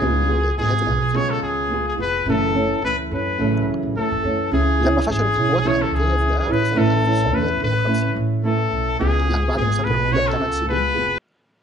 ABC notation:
X:1
M:4/4
L:1/16
Q:"Swing 16ths" 1/4=107
K:C#phr
V:1 name="Trumpet"
G4 G4 c A G3 G B2 | A4 B2 B4 z2 A4 | G4 G4 c A G3 G B2 | A4 B2 B4 z2 A4 |
G4 G2 B2 c A3 B4 |]
V:2 name="Nylon-string guitar"
[C,G,B,^EG]2 [B,EG]2 [G,B,EG]2 [B,EG]2 [C,G,B,EG]4 [G,B,EG]2 [B,EG]2 | [F,,C,E,A,CA]2 [E,A,CA]2 [E,A,CA]2 [E,A,CA]2 [F,,C,E,A,CA]4 [E,A,CA]2 [E,A,CA]2 | [C,E,CEG]2 [CEG]2 [E,CEG]2 [CEG]2 [C,E,CEG]4 [E,CEG]2 [CEB]2 | [A,CEB]2 [CEB]2 [A,CEB]4 [A,CEB]4 [A,CEB]4 |
[C,G,B,^EG]2 [B,EG]2 [G,B,EG]2 [B,EG]2 [C,B,E]4 [G,B,EG]2 [B,EG]2 |]
V:3 name="Upright bass" clef=bass
C,,4 G,,,2 B,,,4 C,,4 ^E,,,2 | F,,,4 C,,2 F,,2 A,,,2 z A,,, z F,,, F,,2 | C,,4 G,,,2 B,,,4 C,,4 A,,,2 | A,,,4 E,,2 A,,,4 A,,,4 B,,,2 |
C,,4 G,,,2 B,,,4 C,,4 ^E,,,2 |]